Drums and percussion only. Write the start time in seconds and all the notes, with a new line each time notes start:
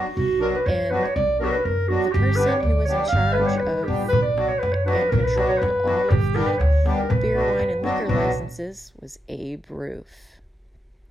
0.05 darbuka tek
4.13 darbuka dum
4.38 darbuka tek
4.63 darbuka tek
4.76 darbuka tek
4.88 darbuka tek
5.13 darbuka dum
5.27 darbuka tek
5.38 darbuka tek
5.63 darbuka tek
5.75 darbuka tek
5.88 darbuka tek
6.12 darbuka dum
6.24 darbuka tek
6.36 darbuka tek
6.61 darbuka tek
6.86 darbuka tek
7.10 darbuka dum
7.24 darbuka tek
7.49 darbuka tek
7.60 darbuka tek
7.84 darbuka tek
8.09 darbuka dum